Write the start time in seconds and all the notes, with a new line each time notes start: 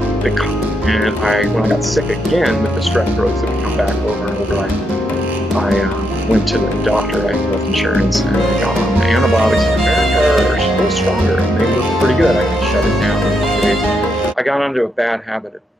Already playing: G#1
0.00 C3 D#3 A3 C4 F4 C5, high bongo, high conga, short guiro
0.21 D#3 G#3 C4 D#4 G#4, high bongo, high conga, long guiro
0.42 D#3 D#4 G#4, high conga
0.62 G#3 C4 D#4 G#4, high bongo, high conga, short guiro
0.82 D#2 C3 C4 C5, high bongo, high conga, short guiro
1.02 muted nylon-string guitar stroke, high bongo, high conga, long guiro
1.17 high bongo
1.22 C2 D#3 G#3 C4 D#4 G#4, high conga
1.30 high bongo
1.43 A#1 G#3 C4 D#4 G#4, low bongo, high conga, short guiro
1.63 C#3 G#3 C4 C#4 D#4 G#4 C#5, high conga, short guiro
1.71 low bongo
1.84 C#3 F3 A#3 C#4 F4 C#5, high bongo, high conga, long guiro
2.06 high conga
2.25 F3 A#3 C#4 F4 A#4, high bongo, high conga, short guiro
2.45 F2 C#3 C#4 C#5, high bongo, high conga, short guiro
2.66 muted nylon-string guitar stroke, high bongo, high conga, long guiro
2.85 F3 A#3 C#4 F4 A#4, high bongo, high conga
3.06 C2 F3 A#3 C#4 F4, high bongo, low bongo, high conga, short guiro
3.26 C3 A#3 C4 C#4 F4 C5, high bongo, high conga, short guiro
3.46 C3 D#3 A#3 C4 F#4, high bongo, high conga, long guiro
3.66 D#3 D#4 F#4, high conga
3.87 D#3 A#3 C4 F#4, high bongo, high conga, short guiro
4.07 F#2 C3 C4 C5, high bongo, high conga, short guiro
4.28 muted nylon-string guitar stroke, high bongo, high conga, long guiro
4.48 F#2 D#3 A#3 C4 D#4 F#4, high bongo, high conga
4.69 F2 D#3 A#3 C4 F#4, high bongo, low bongo, high conga, short guiro
4.89 C3 D#3 A#3 C4 F#4 C5, high bongo, high conga, short guiro
5.09 C3 D#3 A3 C4 F4 C5, high bongo, high conga, long guiro
5.31 high conga
5.49 D#3 A3 C4 D#4 F4, high bongo, high conga, short guiro
5.70 C2 C3 C4 C5, high bongo, high conga, short guiro
5.90 muted nylon-string guitar stroke, high bongo, high conga, long guiro
6.11 D#3 A3 C4 D#4 F4, high bongo, high conga
6.30 G#1 D#3 A3 C4 F4, high bongo, low bongo, high conga, short guiro
6.50 C3 D#3 A3 C4 F4 C5, high bongo, high conga, short guiro
6.71 D#3 G#3 C4 D#4 G#4, high bongo, high conga, long guiro
6.92 D#3 D#4 G#4, high conga
7.12 G#3 C4 D#4 G#4, high bongo, high conga, short guiro
7.33 D#2 C3 C4 C5, high bongo, high conga, short guiro
7.53 muted nylon-string guitar stroke, high bongo, high conga, long guiro
7.73 D#3 G#3 C4 D#4 G#4, high bongo, high conga
7.94 A#1 G#3 C4 D#4 G#4, high bongo, low bongo, high conga, short guiro
8.14 C#3 G#3 C4 C#4 D#4 G#4 C#5, high bongo, high conga, short guiro
8.34 C#3 F3 A#3 C#4 F4 C5 C#5, cowbell, high conga, long guiro
8.54 A#3 C#4 F4, high conga
8.58 F4 A#4
8.75 F3 A#3 C#4 F4 F5, cowbell, high conga, short guiro
8.94 F2 A#3 C#4 F4 A#4 C#5 A#5, high conga, short guiro
9.15 muted nylon-string guitar stroke, cowbell, high conga, long guiro
9.36 C#3 C#4 A#4 C#5 D#5, high conga
9.54 C2 F3 A#3 C#4 F4, cowbell, high conga, short guiro
9.76 D#3 A#3 C#4 D#4 F4 C5 D#5, high conga, short guiro
9.80 F5
9.96 C3 D#3 A#3 C4 F#4, cowbell, high conga, long guiro
10.16 A#3 C4 F#4 C5 D#5 C6, high conga
10.36 C3 D#3 A#3 C4 F#4, cowbell, high conga, short guiro
10.57 F#2 F#3 A#3 C4 F#4 G#4 C5 F#5, high conga, short guiro
10.77 C4 F#4 A#4 C5 C6, muted nylon-string guitar stroke, cowbell, high conga, long guiro
10.99 F#3 F#4 F#5, high conga
11.18 F2 C3 D#3 A#3 C4 F#4, cowbell, high conga, short guiro
11.38 D#3 A#3 C4 D#4 F#4 D#5, cowbell, high conga, short guiro
11.58 C3 D#3 A3 C4 F4 A4 C5, cowbell, high conga, long guiro
11.79 A3 C4 F4 A4, high conga
12.00 C3 D#3 A3 C4 D#4 F4 D#5, cowbell, high conga, short guiro
12.20 C2 F3 A3 C4 F4 A4 C5 F5, high conga, short guiro
12.41 muted nylon-string guitar stroke, cowbell, high conga, long guiro
12.62 C3 A3 A4 C#5 C6, high conga
12.81 G#1 C3 D#3 A3 C4 F4, cowbell, high conga, short guiro
13.02 D#3 A3 C4 D#4 C5 D#5, high conga, short guiro
13.22 D#3 G#3 C4 D#4 G#4, cowbell, high conga, long guiro
13.42 C4 D#4 G#4 C5 F5 C6, high conga
13.62 D#3 G#3 C4 D#4 G#4, cowbell, high conga, short guiro
13.83 D#2 G#3 C4 D#4 G#4 C5 D#5 G#5, high conga, short guiro
14.01 C4 G#4 C5 C6, muted nylon-string guitar stroke, cowbell, high conga, long guiro
14.23 G#3 G#4 G#5, high bongo, high conga